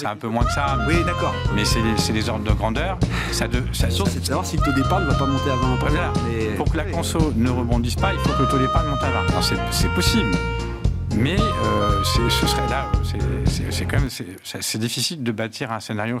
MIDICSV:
0, 0, Header, 1, 5, 480
1, 0, Start_track
1, 0, Key_signature, -4, "minor"
1, 0, Tempo, 522193
1, 376, Time_signature, 4, 2, 24, 8
1, 12930, End_track
2, 0, Start_track
2, 0, Title_t, "Harmonica"
2, 0, Program_c, 0, 22
2, 411, Note_on_c, 0, 77, 93
2, 549, Note_off_c, 0, 77, 0
2, 565, Note_on_c, 0, 75, 75
2, 707, Note_off_c, 0, 75, 0
2, 721, Note_on_c, 0, 77, 82
2, 891, Note_on_c, 0, 75, 71
2, 905, Note_off_c, 0, 77, 0
2, 1039, Note_on_c, 0, 72, 82
2, 1053, Note_off_c, 0, 75, 0
2, 1184, Note_off_c, 0, 72, 0
2, 1212, Note_on_c, 0, 71, 78
2, 1368, Note_on_c, 0, 70, 73
2, 1382, Note_off_c, 0, 71, 0
2, 1531, Note_on_c, 0, 72, 71
2, 1545, Note_off_c, 0, 70, 0
2, 1682, Note_on_c, 0, 68, 72
2, 1696, Note_off_c, 0, 72, 0
2, 1903, Note_off_c, 0, 68, 0
2, 4239, Note_on_c, 0, 77, 104
2, 4385, Note_off_c, 0, 77, 0
2, 4406, Note_on_c, 0, 75, 85
2, 4548, Note_off_c, 0, 75, 0
2, 4557, Note_on_c, 0, 77, 90
2, 4704, Note_off_c, 0, 77, 0
2, 4713, Note_on_c, 0, 75, 82
2, 4871, Note_on_c, 0, 72, 86
2, 4885, Note_off_c, 0, 75, 0
2, 5021, Note_off_c, 0, 72, 0
2, 5042, Note_on_c, 0, 72, 86
2, 5201, Note_on_c, 0, 70, 77
2, 5214, Note_off_c, 0, 72, 0
2, 5355, Note_on_c, 0, 72, 71
2, 5369, Note_off_c, 0, 70, 0
2, 5522, Note_on_c, 0, 68, 78
2, 5536, Note_off_c, 0, 72, 0
2, 5744, Note_off_c, 0, 68, 0
2, 7362, Note_on_c, 0, 70, 75
2, 7496, Note_on_c, 0, 72, 81
2, 7510, Note_off_c, 0, 70, 0
2, 7589, Note_off_c, 0, 72, 0
2, 7596, Note_on_c, 0, 75, 93
2, 8286, Note_off_c, 0, 75, 0
2, 8314, Note_on_c, 0, 70, 81
2, 8540, Note_off_c, 0, 70, 0
2, 8557, Note_on_c, 0, 68, 84
2, 8677, Note_on_c, 0, 70, 81
2, 8691, Note_off_c, 0, 68, 0
2, 8779, Note_off_c, 0, 70, 0
2, 8799, Note_on_c, 0, 65, 74
2, 9022, Note_off_c, 0, 65, 0
2, 9034, Note_on_c, 0, 70, 87
2, 9957, Note_off_c, 0, 70, 0
2, 10479, Note_on_c, 0, 75, 94
2, 10599, Note_on_c, 0, 72, 88
2, 10613, Note_off_c, 0, 75, 0
2, 10823, Note_off_c, 0, 72, 0
2, 10843, Note_on_c, 0, 75, 84
2, 11065, Note_off_c, 0, 75, 0
2, 11078, Note_on_c, 0, 72, 73
2, 11200, Note_on_c, 0, 70, 79
2, 11214, Note_off_c, 0, 72, 0
2, 11421, Note_off_c, 0, 70, 0
2, 11435, Note_on_c, 0, 68, 96
2, 11890, Note_off_c, 0, 68, 0
2, 12930, End_track
3, 0, Start_track
3, 0, Title_t, "Clean electric guitar"
3, 0, Program_c, 1, 27
3, 605, Note_on_c, 1, 65, 77
3, 616, Note_on_c, 1, 60, 55
3, 619, Note_on_c, 1, 56, 59
3, 759, Note_off_c, 1, 65, 0
3, 764, Note_off_c, 1, 60, 0
3, 766, Note_off_c, 1, 56, 0
3, 1086, Note_on_c, 1, 65, 56
3, 1094, Note_on_c, 1, 60, 55
3, 1100, Note_on_c, 1, 56, 46
3, 1239, Note_off_c, 1, 65, 0
3, 1243, Note_off_c, 1, 60, 0
3, 1246, Note_off_c, 1, 56, 0
3, 1569, Note_on_c, 1, 65, 61
3, 1575, Note_on_c, 1, 60, 55
3, 1584, Note_on_c, 1, 56, 51
3, 1721, Note_off_c, 1, 65, 0
3, 1724, Note_off_c, 1, 60, 0
3, 1728, Note_off_c, 1, 56, 0
3, 2047, Note_on_c, 1, 65, 63
3, 2055, Note_on_c, 1, 60, 58
3, 2062, Note_on_c, 1, 56, 58
3, 2200, Note_off_c, 1, 65, 0
3, 2204, Note_off_c, 1, 60, 0
3, 2207, Note_off_c, 1, 56, 0
3, 2528, Note_on_c, 1, 65, 73
3, 2537, Note_on_c, 1, 61, 71
3, 2541, Note_on_c, 1, 58, 71
3, 2544, Note_on_c, 1, 53, 61
3, 2680, Note_off_c, 1, 65, 0
3, 2685, Note_off_c, 1, 61, 0
3, 2687, Note_off_c, 1, 58, 0
3, 2689, Note_off_c, 1, 53, 0
3, 3008, Note_on_c, 1, 65, 69
3, 3013, Note_on_c, 1, 61, 61
3, 3020, Note_on_c, 1, 58, 59
3, 3024, Note_on_c, 1, 53, 61
3, 3161, Note_off_c, 1, 65, 0
3, 3163, Note_off_c, 1, 61, 0
3, 3167, Note_off_c, 1, 58, 0
3, 3169, Note_off_c, 1, 53, 0
3, 3493, Note_on_c, 1, 65, 69
3, 3498, Note_on_c, 1, 61, 69
3, 3503, Note_on_c, 1, 58, 66
3, 3510, Note_on_c, 1, 53, 60
3, 3644, Note_off_c, 1, 65, 0
3, 3646, Note_off_c, 1, 61, 0
3, 3648, Note_off_c, 1, 58, 0
3, 3652, Note_off_c, 1, 53, 0
3, 3966, Note_on_c, 1, 65, 72
3, 3971, Note_on_c, 1, 61, 69
3, 3978, Note_on_c, 1, 58, 66
3, 3981, Note_on_c, 1, 53, 57
3, 4120, Note_off_c, 1, 65, 0
3, 4123, Note_off_c, 1, 61, 0
3, 4126, Note_off_c, 1, 58, 0
3, 4127, Note_off_c, 1, 53, 0
3, 4450, Note_on_c, 1, 65, 70
3, 4456, Note_on_c, 1, 60, 62
3, 4459, Note_on_c, 1, 56, 59
3, 4467, Note_on_c, 1, 53, 61
3, 4602, Note_off_c, 1, 65, 0
3, 4605, Note_off_c, 1, 60, 0
3, 4607, Note_off_c, 1, 56, 0
3, 4611, Note_off_c, 1, 53, 0
3, 4928, Note_on_c, 1, 65, 68
3, 4934, Note_on_c, 1, 60, 58
3, 4939, Note_on_c, 1, 56, 56
3, 4946, Note_on_c, 1, 53, 55
3, 5081, Note_off_c, 1, 65, 0
3, 5084, Note_off_c, 1, 60, 0
3, 5087, Note_off_c, 1, 56, 0
3, 5090, Note_off_c, 1, 53, 0
3, 5407, Note_on_c, 1, 65, 62
3, 5414, Note_on_c, 1, 60, 62
3, 5419, Note_on_c, 1, 56, 53
3, 5425, Note_on_c, 1, 53, 51
3, 5561, Note_off_c, 1, 65, 0
3, 5564, Note_off_c, 1, 60, 0
3, 5567, Note_off_c, 1, 56, 0
3, 5570, Note_off_c, 1, 53, 0
3, 5885, Note_on_c, 1, 65, 74
3, 5893, Note_on_c, 1, 60, 70
3, 5897, Note_on_c, 1, 56, 57
3, 5902, Note_on_c, 1, 53, 65
3, 6040, Note_off_c, 1, 65, 0
3, 6044, Note_off_c, 1, 60, 0
3, 6046, Note_off_c, 1, 56, 0
3, 6049, Note_off_c, 1, 53, 0
3, 6367, Note_on_c, 1, 65, 71
3, 6373, Note_on_c, 1, 60, 63
3, 6377, Note_on_c, 1, 56, 73
3, 6382, Note_on_c, 1, 53, 70
3, 6521, Note_off_c, 1, 65, 0
3, 6524, Note_off_c, 1, 60, 0
3, 6526, Note_off_c, 1, 56, 0
3, 6529, Note_off_c, 1, 53, 0
3, 6845, Note_on_c, 1, 65, 68
3, 6852, Note_on_c, 1, 60, 72
3, 6857, Note_on_c, 1, 56, 55
3, 6862, Note_on_c, 1, 53, 52
3, 7001, Note_off_c, 1, 65, 0
3, 7004, Note_off_c, 1, 60, 0
3, 7006, Note_off_c, 1, 56, 0
3, 7009, Note_off_c, 1, 53, 0
3, 7322, Note_on_c, 1, 65, 57
3, 7329, Note_on_c, 1, 60, 54
3, 7333, Note_on_c, 1, 56, 52
3, 7337, Note_on_c, 1, 53, 58
3, 7479, Note_off_c, 1, 65, 0
3, 7482, Note_off_c, 1, 60, 0
3, 7484, Note_off_c, 1, 56, 0
3, 7486, Note_off_c, 1, 53, 0
3, 7802, Note_on_c, 1, 65, 67
3, 7808, Note_on_c, 1, 60, 61
3, 7814, Note_on_c, 1, 56, 51
3, 7818, Note_on_c, 1, 53, 50
3, 7958, Note_off_c, 1, 65, 0
3, 7962, Note_off_c, 1, 60, 0
3, 7965, Note_off_c, 1, 56, 0
3, 7967, Note_off_c, 1, 53, 0
3, 8282, Note_on_c, 1, 65, 76
3, 8288, Note_on_c, 1, 61, 65
3, 8294, Note_on_c, 1, 58, 62
3, 8299, Note_on_c, 1, 53, 54
3, 8438, Note_off_c, 1, 65, 0
3, 8441, Note_off_c, 1, 61, 0
3, 8445, Note_off_c, 1, 58, 0
3, 8447, Note_off_c, 1, 53, 0
3, 8767, Note_on_c, 1, 65, 69
3, 8772, Note_on_c, 1, 61, 61
3, 8776, Note_on_c, 1, 58, 54
3, 8781, Note_on_c, 1, 53, 49
3, 8921, Note_off_c, 1, 65, 0
3, 8923, Note_off_c, 1, 61, 0
3, 8925, Note_off_c, 1, 58, 0
3, 8928, Note_off_c, 1, 53, 0
3, 9249, Note_on_c, 1, 65, 72
3, 9257, Note_on_c, 1, 61, 60
3, 9259, Note_on_c, 1, 58, 49
3, 9265, Note_on_c, 1, 53, 52
3, 9401, Note_off_c, 1, 65, 0
3, 9405, Note_off_c, 1, 61, 0
3, 9407, Note_off_c, 1, 58, 0
3, 9409, Note_off_c, 1, 53, 0
3, 9733, Note_on_c, 1, 65, 70
3, 9738, Note_on_c, 1, 61, 65
3, 9743, Note_on_c, 1, 58, 65
3, 9749, Note_on_c, 1, 53, 60
3, 9883, Note_off_c, 1, 65, 0
3, 9886, Note_off_c, 1, 61, 0
3, 9888, Note_off_c, 1, 58, 0
3, 9891, Note_off_c, 1, 53, 0
3, 10211, Note_on_c, 1, 68, 74
3, 10217, Note_on_c, 1, 60, 68
3, 10223, Note_on_c, 1, 56, 65
3, 10227, Note_on_c, 1, 53, 72
3, 10362, Note_off_c, 1, 68, 0
3, 10365, Note_off_c, 1, 60, 0
3, 10368, Note_off_c, 1, 56, 0
3, 10370, Note_off_c, 1, 53, 0
3, 10688, Note_on_c, 1, 68, 62
3, 10695, Note_on_c, 1, 60, 68
3, 10697, Note_on_c, 1, 56, 59
3, 10703, Note_on_c, 1, 53, 59
3, 10840, Note_off_c, 1, 68, 0
3, 10844, Note_off_c, 1, 56, 0
3, 10844, Note_off_c, 1, 60, 0
3, 10847, Note_off_c, 1, 53, 0
3, 11164, Note_on_c, 1, 68, 74
3, 11169, Note_on_c, 1, 60, 61
3, 11177, Note_on_c, 1, 56, 61
3, 11180, Note_on_c, 1, 53, 50
3, 11317, Note_off_c, 1, 68, 0
3, 11320, Note_off_c, 1, 60, 0
3, 11324, Note_off_c, 1, 56, 0
3, 11325, Note_off_c, 1, 53, 0
3, 11647, Note_on_c, 1, 68, 72
3, 11653, Note_on_c, 1, 60, 65
3, 11658, Note_on_c, 1, 56, 58
3, 11662, Note_on_c, 1, 53, 53
3, 11798, Note_off_c, 1, 68, 0
3, 11801, Note_off_c, 1, 60, 0
3, 11804, Note_off_c, 1, 56, 0
3, 11806, Note_off_c, 1, 53, 0
3, 12125, Note_on_c, 1, 68, 75
3, 12128, Note_on_c, 1, 60, 78
3, 12134, Note_on_c, 1, 56, 68
3, 12139, Note_on_c, 1, 53, 73
3, 12277, Note_off_c, 1, 68, 0
3, 12278, Note_off_c, 1, 60, 0
3, 12281, Note_off_c, 1, 56, 0
3, 12284, Note_off_c, 1, 53, 0
3, 12604, Note_on_c, 1, 68, 75
3, 12611, Note_on_c, 1, 60, 65
3, 12615, Note_on_c, 1, 56, 68
3, 12621, Note_on_c, 1, 53, 64
3, 12756, Note_off_c, 1, 68, 0
3, 12759, Note_off_c, 1, 60, 0
3, 12761, Note_off_c, 1, 56, 0
3, 12764, Note_off_c, 1, 53, 0
3, 12930, End_track
4, 0, Start_track
4, 0, Title_t, "Fingered electric bass"
4, 0, Program_c, 2, 33
4, 379, Note_on_c, 2, 29, 89
4, 580, Note_off_c, 2, 29, 0
4, 614, Note_on_c, 2, 36, 73
4, 817, Note_off_c, 2, 36, 0
4, 858, Note_on_c, 2, 29, 96
4, 1336, Note_on_c, 2, 36, 89
4, 1349, Note_off_c, 2, 29, 0
4, 1538, Note_off_c, 2, 36, 0
4, 1575, Note_on_c, 2, 29, 87
4, 2183, Note_off_c, 2, 29, 0
4, 2296, Note_on_c, 2, 34, 90
4, 2701, Note_off_c, 2, 34, 0
4, 2773, Note_on_c, 2, 34, 89
4, 3180, Note_off_c, 2, 34, 0
4, 3253, Note_on_c, 2, 34, 95
4, 3457, Note_off_c, 2, 34, 0
4, 3496, Note_on_c, 2, 41, 79
4, 4104, Note_off_c, 2, 41, 0
4, 4209, Note_on_c, 2, 29, 91
4, 4415, Note_off_c, 2, 29, 0
4, 4450, Note_on_c, 2, 36, 80
4, 4656, Note_off_c, 2, 36, 0
4, 4693, Note_on_c, 2, 29, 97
4, 5169, Note_on_c, 2, 36, 99
4, 5183, Note_off_c, 2, 29, 0
4, 5376, Note_off_c, 2, 36, 0
4, 5410, Note_on_c, 2, 29, 86
4, 6021, Note_off_c, 2, 29, 0
4, 6128, Note_on_c, 2, 29, 88
4, 6538, Note_off_c, 2, 29, 0
4, 6611, Note_on_c, 2, 29, 87
4, 7019, Note_off_c, 2, 29, 0
4, 7092, Note_on_c, 2, 29, 97
4, 7297, Note_off_c, 2, 29, 0
4, 7327, Note_on_c, 2, 36, 79
4, 7939, Note_off_c, 2, 36, 0
4, 8056, Note_on_c, 2, 34, 91
4, 8260, Note_off_c, 2, 34, 0
4, 8292, Note_on_c, 2, 41, 81
4, 8497, Note_off_c, 2, 41, 0
4, 8533, Note_on_c, 2, 34, 92
4, 9017, Note_off_c, 2, 34, 0
4, 9017, Note_on_c, 2, 41, 106
4, 9220, Note_off_c, 2, 41, 0
4, 9254, Note_on_c, 2, 34, 92
4, 9862, Note_off_c, 2, 34, 0
4, 9974, Note_on_c, 2, 29, 94
4, 10379, Note_off_c, 2, 29, 0
4, 10452, Note_on_c, 2, 29, 84
4, 10858, Note_off_c, 2, 29, 0
4, 10934, Note_on_c, 2, 29, 94
4, 11137, Note_off_c, 2, 29, 0
4, 11174, Note_on_c, 2, 36, 79
4, 11780, Note_off_c, 2, 36, 0
4, 11893, Note_on_c, 2, 29, 92
4, 12095, Note_off_c, 2, 29, 0
4, 12135, Note_on_c, 2, 36, 73
4, 12336, Note_off_c, 2, 36, 0
4, 12368, Note_on_c, 2, 29, 94
4, 12850, Note_off_c, 2, 29, 0
4, 12850, Note_on_c, 2, 36, 107
4, 12930, Note_off_c, 2, 36, 0
4, 12930, End_track
5, 0, Start_track
5, 0, Title_t, "Drums"
5, 379, Note_on_c, 9, 36, 99
5, 380, Note_on_c, 9, 42, 67
5, 471, Note_off_c, 9, 36, 0
5, 472, Note_off_c, 9, 42, 0
5, 621, Note_on_c, 9, 42, 56
5, 713, Note_off_c, 9, 42, 0
5, 857, Note_on_c, 9, 42, 72
5, 857, Note_on_c, 9, 54, 100
5, 858, Note_on_c, 9, 36, 75
5, 870, Note_on_c, 9, 38, 98
5, 949, Note_off_c, 9, 42, 0
5, 949, Note_off_c, 9, 54, 0
5, 950, Note_off_c, 9, 36, 0
5, 961, Note_off_c, 9, 38, 0
5, 1098, Note_on_c, 9, 42, 55
5, 1190, Note_off_c, 9, 42, 0
5, 1334, Note_on_c, 9, 42, 76
5, 1336, Note_on_c, 9, 36, 80
5, 1426, Note_off_c, 9, 42, 0
5, 1428, Note_off_c, 9, 36, 0
5, 1576, Note_on_c, 9, 36, 66
5, 1576, Note_on_c, 9, 42, 57
5, 1668, Note_off_c, 9, 36, 0
5, 1668, Note_off_c, 9, 42, 0
5, 1816, Note_on_c, 9, 42, 75
5, 1816, Note_on_c, 9, 54, 89
5, 1829, Note_on_c, 9, 38, 101
5, 1908, Note_off_c, 9, 42, 0
5, 1908, Note_off_c, 9, 54, 0
5, 1920, Note_off_c, 9, 38, 0
5, 2057, Note_on_c, 9, 42, 62
5, 2148, Note_off_c, 9, 42, 0
5, 2290, Note_on_c, 9, 42, 74
5, 2294, Note_on_c, 9, 36, 97
5, 2382, Note_off_c, 9, 42, 0
5, 2386, Note_off_c, 9, 36, 0
5, 2533, Note_on_c, 9, 42, 56
5, 2625, Note_off_c, 9, 42, 0
5, 2771, Note_on_c, 9, 42, 83
5, 2771, Note_on_c, 9, 54, 103
5, 2775, Note_on_c, 9, 36, 75
5, 2784, Note_on_c, 9, 38, 105
5, 2863, Note_off_c, 9, 42, 0
5, 2863, Note_off_c, 9, 54, 0
5, 2867, Note_off_c, 9, 36, 0
5, 2876, Note_off_c, 9, 38, 0
5, 3018, Note_on_c, 9, 42, 55
5, 3110, Note_off_c, 9, 42, 0
5, 3249, Note_on_c, 9, 42, 77
5, 3254, Note_on_c, 9, 36, 80
5, 3341, Note_off_c, 9, 42, 0
5, 3346, Note_off_c, 9, 36, 0
5, 3493, Note_on_c, 9, 42, 57
5, 3494, Note_on_c, 9, 36, 70
5, 3585, Note_off_c, 9, 36, 0
5, 3585, Note_off_c, 9, 42, 0
5, 3724, Note_on_c, 9, 42, 61
5, 3724, Note_on_c, 9, 54, 90
5, 3737, Note_on_c, 9, 38, 90
5, 3816, Note_off_c, 9, 42, 0
5, 3816, Note_off_c, 9, 54, 0
5, 3829, Note_off_c, 9, 38, 0
5, 3972, Note_on_c, 9, 42, 58
5, 3985, Note_on_c, 9, 38, 28
5, 4064, Note_off_c, 9, 42, 0
5, 4077, Note_off_c, 9, 38, 0
5, 4205, Note_on_c, 9, 42, 66
5, 4211, Note_on_c, 9, 36, 94
5, 4297, Note_off_c, 9, 42, 0
5, 4303, Note_off_c, 9, 36, 0
5, 4449, Note_on_c, 9, 42, 55
5, 4541, Note_off_c, 9, 42, 0
5, 4691, Note_on_c, 9, 42, 86
5, 4691, Note_on_c, 9, 54, 101
5, 4693, Note_on_c, 9, 36, 68
5, 4704, Note_on_c, 9, 38, 101
5, 4783, Note_off_c, 9, 42, 0
5, 4783, Note_off_c, 9, 54, 0
5, 4785, Note_off_c, 9, 36, 0
5, 4796, Note_off_c, 9, 38, 0
5, 4937, Note_on_c, 9, 42, 58
5, 5029, Note_off_c, 9, 42, 0
5, 5169, Note_on_c, 9, 42, 80
5, 5172, Note_on_c, 9, 36, 72
5, 5261, Note_off_c, 9, 42, 0
5, 5264, Note_off_c, 9, 36, 0
5, 5412, Note_on_c, 9, 36, 69
5, 5412, Note_on_c, 9, 42, 64
5, 5503, Note_off_c, 9, 36, 0
5, 5504, Note_off_c, 9, 42, 0
5, 5650, Note_on_c, 9, 42, 69
5, 5650, Note_on_c, 9, 54, 90
5, 5663, Note_on_c, 9, 38, 92
5, 5742, Note_off_c, 9, 42, 0
5, 5742, Note_off_c, 9, 54, 0
5, 5754, Note_off_c, 9, 38, 0
5, 5886, Note_on_c, 9, 42, 54
5, 5978, Note_off_c, 9, 42, 0
5, 6125, Note_on_c, 9, 42, 77
5, 6129, Note_on_c, 9, 36, 91
5, 6217, Note_off_c, 9, 42, 0
5, 6221, Note_off_c, 9, 36, 0
5, 6367, Note_on_c, 9, 42, 60
5, 6459, Note_off_c, 9, 42, 0
5, 6613, Note_on_c, 9, 36, 71
5, 6613, Note_on_c, 9, 42, 78
5, 6613, Note_on_c, 9, 54, 99
5, 6626, Note_on_c, 9, 38, 106
5, 6705, Note_off_c, 9, 36, 0
5, 6705, Note_off_c, 9, 42, 0
5, 6705, Note_off_c, 9, 54, 0
5, 6718, Note_off_c, 9, 38, 0
5, 6858, Note_on_c, 9, 42, 57
5, 6950, Note_off_c, 9, 42, 0
5, 7094, Note_on_c, 9, 36, 78
5, 7099, Note_on_c, 9, 42, 70
5, 7186, Note_off_c, 9, 36, 0
5, 7191, Note_off_c, 9, 42, 0
5, 7334, Note_on_c, 9, 42, 58
5, 7426, Note_off_c, 9, 42, 0
5, 7577, Note_on_c, 9, 42, 59
5, 7577, Note_on_c, 9, 54, 92
5, 7590, Note_on_c, 9, 38, 97
5, 7669, Note_off_c, 9, 42, 0
5, 7669, Note_off_c, 9, 54, 0
5, 7682, Note_off_c, 9, 38, 0
5, 7819, Note_on_c, 9, 42, 52
5, 7831, Note_on_c, 9, 38, 31
5, 7910, Note_off_c, 9, 42, 0
5, 7923, Note_off_c, 9, 38, 0
5, 8055, Note_on_c, 9, 36, 97
5, 8057, Note_on_c, 9, 42, 76
5, 8147, Note_off_c, 9, 36, 0
5, 8149, Note_off_c, 9, 42, 0
5, 8294, Note_on_c, 9, 42, 59
5, 8385, Note_off_c, 9, 42, 0
5, 8531, Note_on_c, 9, 42, 77
5, 8531, Note_on_c, 9, 54, 107
5, 8534, Note_on_c, 9, 36, 68
5, 8544, Note_on_c, 9, 38, 114
5, 8623, Note_off_c, 9, 42, 0
5, 8623, Note_off_c, 9, 54, 0
5, 8626, Note_off_c, 9, 36, 0
5, 8636, Note_off_c, 9, 38, 0
5, 8777, Note_on_c, 9, 42, 50
5, 8869, Note_off_c, 9, 42, 0
5, 9015, Note_on_c, 9, 42, 74
5, 9016, Note_on_c, 9, 36, 83
5, 9107, Note_off_c, 9, 42, 0
5, 9108, Note_off_c, 9, 36, 0
5, 9254, Note_on_c, 9, 36, 69
5, 9254, Note_on_c, 9, 42, 60
5, 9346, Note_off_c, 9, 36, 0
5, 9346, Note_off_c, 9, 42, 0
5, 9492, Note_on_c, 9, 42, 69
5, 9492, Note_on_c, 9, 54, 98
5, 9505, Note_on_c, 9, 38, 86
5, 9584, Note_off_c, 9, 42, 0
5, 9584, Note_off_c, 9, 54, 0
5, 9597, Note_off_c, 9, 38, 0
5, 9738, Note_on_c, 9, 42, 58
5, 9830, Note_off_c, 9, 42, 0
5, 9968, Note_on_c, 9, 42, 71
5, 9974, Note_on_c, 9, 36, 97
5, 10060, Note_off_c, 9, 42, 0
5, 10066, Note_off_c, 9, 36, 0
5, 10209, Note_on_c, 9, 42, 63
5, 10301, Note_off_c, 9, 42, 0
5, 10454, Note_on_c, 9, 36, 79
5, 10456, Note_on_c, 9, 42, 79
5, 10456, Note_on_c, 9, 54, 109
5, 10468, Note_on_c, 9, 38, 101
5, 10546, Note_off_c, 9, 36, 0
5, 10548, Note_off_c, 9, 42, 0
5, 10548, Note_off_c, 9, 54, 0
5, 10560, Note_off_c, 9, 38, 0
5, 10694, Note_on_c, 9, 42, 63
5, 10786, Note_off_c, 9, 42, 0
5, 10933, Note_on_c, 9, 36, 88
5, 10935, Note_on_c, 9, 42, 76
5, 11025, Note_off_c, 9, 36, 0
5, 11027, Note_off_c, 9, 42, 0
5, 11171, Note_on_c, 9, 42, 57
5, 11172, Note_on_c, 9, 36, 69
5, 11263, Note_off_c, 9, 42, 0
5, 11264, Note_off_c, 9, 36, 0
5, 11411, Note_on_c, 9, 42, 71
5, 11411, Note_on_c, 9, 54, 96
5, 11424, Note_on_c, 9, 38, 92
5, 11503, Note_off_c, 9, 42, 0
5, 11503, Note_off_c, 9, 54, 0
5, 11516, Note_off_c, 9, 38, 0
5, 11655, Note_on_c, 9, 42, 60
5, 11747, Note_off_c, 9, 42, 0
5, 11891, Note_on_c, 9, 36, 108
5, 11892, Note_on_c, 9, 42, 70
5, 11983, Note_off_c, 9, 36, 0
5, 11984, Note_off_c, 9, 42, 0
5, 12135, Note_on_c, 9, 42, 53
5, 12227, Note_off_c, 9, 42, 0
5, 12370, Note_on_c, 9, 36, 76
5, 12372, Note_on_c, 9, 42, 75
5, 12372, Note_on_c, 9, 54, 99
5, 12385, Note_on_c, 9, 38, 102
5, 12462, Note_off_c, 9, 36, 0
5, 12464, Note_off_c, 9, 42, 0
5, 12464, Note_off_c, 9, 54, 0
5, 12477, Note_off_c, 9, 38, 0
5, 12613, Note_on_c, 9, 42, 53
5, 12705, Note_off_c, 9, 42, 0
5, 12850, Note_on_c, 9, 36, 80
5, 12853, Note_on_c, 9, 42, 73
5, 12930, Note_off_c, 9, 36, 0
5, 12930, Note_off_c, 9, 42, 0
5, 12930, End_track
0, 0, End_of_file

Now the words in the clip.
c'est un peu moins que ça. Mais Oui, c'est- d'accord. Mais les ordres de grandeur. Ça de, ça- ça- c'est de savoir si le taux d'épargne ne va pas monter à 20%. Voilà. Mais Pour que la conso ne rebondisse pas, il faut que le taux d'épargne monte à 20. Alors c'est possible, mais euh, ce serait là, euh, c'est- quand même c'est difficile de bâtir un scénario